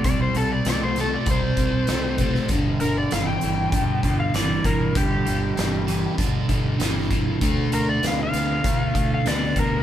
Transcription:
<<
  \new Staff \with { instrumentName = "Electric slide guitar" } { \time 4/4 \key g \mixolydian \tempo 4 = 98 d''16 c''16 a'16 d''16 d''16 c''16 a'16 d''16 c''2 | r8 bes'16 d''16 f''16 g''4. f''16 d''8 bes'8 | g'2 r2 | r8 bes'16 d''16 f''16 f''4. f''16 d''8 bes'8 | }
  \new Staff \with { instrumentName = "Overdriven electric guitar" } { \clef bass \time 4/4 \key g \mixolydian <c g>8 <c g>8 <c a>8 <c a>8 <c g>8 <c g>8 <c a>8 <c a>8 | <g, d>8 <g, d>8 <g, e>8 <g, e>8 <g, d>8 <g, d>8 <g, e>8 <g, e>8 | <g, d>8 <g, d>8 <g, e>8 <g, e>8 <g, d>8 <g, d>8 <g, e>8 <g, e>8 | <d a>8 <d a>8 <d b>8 <d b>8 <d a>8 <d a>8 <d b>8 <d b>8 | }
  \new Staff \with { instrumentName = "Fingered electric bass" } { \clef bass \time 4/4 \key g \mixolydian c,8 c,8 c,4 c,8 c,8 c,4 | g,,8 g,,8 g,,8 g,,8 g,,8 g,,8 g,,8 g,,8 | g,,8 g,,8 g,,4 g,,8 g,,8 g,,4 | d,8 d,8 d,8 d,8 d,8 d,8 d,8 d,8 | }
  \new DrumStaff \with { instrumentName = "Drums" } \drummode { \time 4/4 <hh bd>8 hh8 <hh sn>8 <hh sn>8 <hh bd>8 <hh bd>8 <hh sn>8 <hh bd>16 sn16 | <hh bd>8 hh8 <hh sn>8 hh8 <hh bd>8 <hh bd>8 <hh sn>8 <hh bd>8 | <hh bd>8 hh8 <hh sn>8 hh8 <hh bd>8 <hh bd>8 <hh sn>8 <hh bd>8 | <hh bd>8 hh8 <hh sn>8 <hh sn>8 <hh bd>8 <hh bd>8 <hh sn>8 <hh bd>8 | }
>>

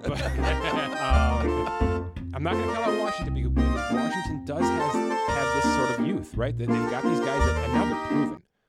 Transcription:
<<
  \new Staff \with { instrumentName = "Bandoneon" } { \time 3/4 \key f \mixolydian \tempo 4 = 172 << { r4 bes'8 c''8 ees''8 g''8 | f''8 d''8 c''8 a'4 r8 | r4 c''8 d''8 ees''8 g''8 | r4 ees''8 f''8 g''8 bes''8 |
r4 bes'8 c''16. ees''32 d''8 c''8 | d''2 r4 | r4 a'8 bes'8 c''8 bes'8 | d''8 c''8 bes'8 g'4 r8 | } \\ { r4 g'8 a'8 c''8 ees''8 | d''8 bes'8 a'8 f'4 r8 | r4 a'8 bes'8 c''8 ees''8 | r4 c''8 d''8 ees''8 g''8 |
r4 g'8 a'8 a'8 a'8 | bes'2 r4 | r4 f'8 g'8 f'8 g'8 | bes'8 a'8 g'8 ees'4 r8 | } >> }
  \new Staff \with { instrumentName = "Hollow-body jazz guitar" } { \time 3/4 \key f \mixolydian r4 <g c' ees' g'>8 r8 <g c' ees' g'>8 r8 | r4 <a d' f' a'>8 r8 <a c' f' a'>8 r8 | r4 <a c' f' a'>8 r8 <a c' f' a'>8 r8 | r4 <bes c' ees' g'>8 r8 <bes c' ees' g'>8 r8 |
r4 <a c' f' g'>8 r8 <a c' f' g'>8 r8 | r4 <bes d' ees' g'>8 r8 <bes d' ees' g'>8 r8 | r4 <bes d' f' bes'>8 r8 <bes d' f' bes'>8 r8 | r4 <bes d' ees' g'>8 r8 <bes d' ees' g'>8 r8 | }
  \new Staff \with { instrumentName = "Upright bass" } { \clef bass \time 3/4 \key f \mixolydian c,2 r4 | d,2 f,4 | f,2 r4 | c,2 r4 |
f,2 r4 | ees,2 r4 | bes,,2 r4 | ees,2 r4 | }
>>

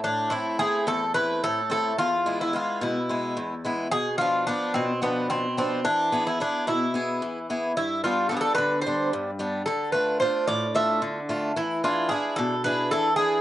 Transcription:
<<
  \new Staff \with { instrumentName = "Bouzouki" } { \time 7/8 \key a \minor \tempo 4 = 110 d'8 e'8 gis'8 a'8 b'8 a'8 a'8 | f'8. e'16 f'8 e'4. r8 | gis'8 f'8 d'8 c'8 b8 c'8 c'8 | d'8. e'16 d'8 e'4. r8 |
e'8 f'8 a'32 gis'32 a'16 b'8 c''8 r4 | a'8 b'8 c''8 d''8 e''8 r4 | e'8 f'8 gis'8 a'8 b'8 a'8 gis'8 | }
  \new Staff \with { instrumentName = "Steel-string acoustic guitar" } { \time 7/8 \key a \minor a,8 <a c' e'>8 <a c' e'>8 e,8 <a c' e'>8 a,8 <a c' e'>8 | e,8 <gis b e'>8 <gis b e'>8 b,8 <gis b e'>8 e,8 <gis b e'>8 | b,8 <f b d'>8 <f b d'>8 b,8 <f b d'>8 b,8 <f b d'>8 | e8 <b e' gis'>8 <b e' gis'>8 b,8 <b e' gis'>8 e8 <b e' gis'>8 |
g,8 <g b d'>8 <g b d'>8 d8 <g b d'>8 g,8 <g b d'>8 | d8 <a d' f'>8 <a d' f'>8 a,8 <a d' f'>8 d8 <a d' f'>8 | e8 <d' e' gis'>8 <d' e' gis'>8 b,8 <d' e' gis'>8 e8 <d' e' gis'>8 | }
>>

